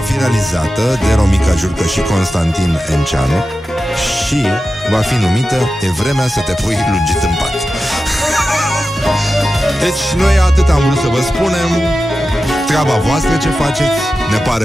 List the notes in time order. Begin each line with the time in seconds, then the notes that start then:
Already playing: G#2 D#4
0.17 C#4
0.25 D#4 G#4 C5 D#5
0.62 D#4 G#4 C5 D#5
1.00 C#2 C#4 E4 G#4 C#5 E5
1.39 E4 G#4 C#5 E5
1.75 E4 G#4 C#5 E5
1.96 E4 G#4 C#5 E5
2.14 F4 G#4 C#5 F5
2.52 F4 G#4 C#5 F5
2.74 D#5
2.92 F4 G#4 C#5 F5
3.11 F4 G#4 C#5 F5
3.29 F4 A#4 C#5 F5
3.68 F4 A#4 C5 C#5 F5
3.89 F4 A#4 C#5 F5
4.07 F4 A#4 C#5 F5
4.44 F#4 A#4 D#5 F#5
4.51 C#5
4.58 D#5
4.84 F#4 A#4 D#5 F#5
5.02 F#4 A#4 F5
5.07 D#5 F#5
5.21 F#4 A#4 D#5 F#5
5.43 F#4 A#4 D#5 F#5
5.60 G#4 C5 D#5 G#5 A#5
5.96 G#4 C5 D#5 G#5
6.36 G#4 C5 D#5 G#5
6.75 C#2 G#4 C#5 F5 G#5
7.14 G#4 C#5 F5 G#5
7.32 G#4 C#5 F#5
7.37 F5 G#5
7.52 G#4 C#5 F5 G#5
7.73 G#4 C#5 F5 G#5
7.89 D#2 C#5 D#5 G5 A#5
8.29 C#5 D#5 G5 A#5
8.48 C#5 D#5 G5 G#5 A#5
8.66 C#5 D#5 G5 A#5
9.04 G#1 C5 D#5 F5 G#5 A#5
9.43 C5 D#5 G#5 A#5
9.62 D#5
9.80 C5 D#5 G#5 A#5
10.00 C5 D#5 G#5 A#5
10.19 C#2 G#4 C#5 F5 G#5
10.58 G#4 C#5 F5 G#5
10.76 C#4 G#4 C#5 F5 G#5
10.95 F4 G#4 C#5 F5 G#5
11.16 G#4 C#5 F5 G#5
11.34 E4 G#4 C#5 E5
11.53 F#4
11.71 E4 G#4 C#5 E5
12.09 D#4 E4 G#4 C#5 E5
12.31 E4 G#4 C#5 E5
12.45 C#4 F#4 A4 C#5 F#5
12.83 A3 F#4 A4 C#5 F#5
13.03 C#4
13.22 C#4 F#4 A4 C#5 F#5
13.43 F#4 A4 C#5 F#5
13.55 E4
13.59 D#4 B4 D#5 F#5
13.77 E4
13.97 D#4 F#4 B4 D#5 F#5
14.16 D#4 F#4
14.20 B4 D#5 F#5
14.35 D#4 B4 D#5 F#5